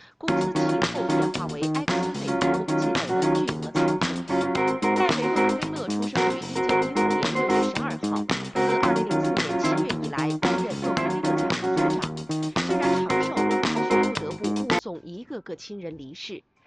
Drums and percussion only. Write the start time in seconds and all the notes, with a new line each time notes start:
0.28 kick, closed hi-hat
0.41 closed hi-hat
0.56 closed hi-hat
0.69 closed hi-hat
0.82 kick, snare
0.95 closed hi-hat
1.10 closed hi-hat
1.22 closed hi-hat
1.34 kick, closed hi-hat
1.49 closed hi-hat
1.63 closed hi-hat
1.75 closed hi-hat
1.88 kick, snare
2.03 closed hi-hat
2.14 open hi-hat
2.28 closed hi-hat
2.41 kick, closed hi-hat
2.54 closed hi-hat
2.68 closed hi-hat
2.82 closed hi-hat
2.95 kick, snare
3.08 closed hi-hat
3.22 closed hi-hat
3.35 closed hi-hat
3.48 kick, closed hi-hat
3.63 closed hi-hat
3.76 snare, closed hi-hat
3.88 closed hi-hat
4.02 kick, snare
4.16 closed hi-hat
4.28 open hi-hat
4.41 closed hi-hat
4.55 kick, closed hi-hat
4.68 closed hi-hat
4.82 closed hi-hat
4.96 closed hi-hat
5.09 kick, snare
5.22 closed hi-hat
5.36 closed hi-hat
5.49 closed hi-hat
5.62 kick, closed hi-hat
5.76 closed hi-hat
5.90 closed hi-hat
6.02 closed hi-hat
6.16 kick, snare
6.30 closed hi-hat
6.42 open hi-hat
6.56 closed hi-hat
6.69 kick, closed hi-hat
6.82 closed hi-hat
6.97 closed hi-hat
7.11 closed hi-hat
7.23 kick, snare
7.36 closed hi-hat
7.50 open hi-hat
7.63 closed hi-hat
7.75 kick, closed hi-hat
7.90 closed hi-hat
8.04 closed hi-hat
8.16 closed hi-hat
8.30 kick, snare
8.45 closed hi-hat
8.56 open hi-hat
8.70 closed hi-hat
8.83 kick, closed hi-hat
8.96 closed hi-hat
9.11 closed hi-hat
9.24 closed hi-hat
9.37 kick, snare
9.50 closed hi-hat
9.65 closed hi-hat
9.77 closed hi-hat
9.89 kick, closed hi-hat
10.04 closed hi-hat
10.18 closed hi-hat
10.30 closed hi-hat
10.43 kick, snare
10.58 closed hi-hat
10.70 open hi-hat
10.84 closed hi-hat
10.97 kick, closed hi-hat
11.10 closed hi-hat
11.25 closed hi-hat
11.38 closed hi-hat
11.50 kick, snare
11.64 closed hi-hat
11.77 closed hi-hat
11.90 closed hi-hat
12.02 kick, closed hi-hat
12.17 closed hi-hat
12.31 closed hi-hat
12.43 closed hi-hat
12.56 kick, snare
12.70 closed hi-hat
12.82 open hi-hat
12.96 closed hi-hat
13.10 kick, closed hi-hat
13.23 closed hi-hat
13.37 closed hi-hat
13.51 closed hi-hat
13.63 kick, snare
13.76 closed hi-hat
13.91 closed hi-hat
14.03 closed hi-hat
14.15 kick, closed hi-hat
14.31 closed hi-hat
14.44 closed hi-hat
14.56 closed hi-hat
14.70 kick, snare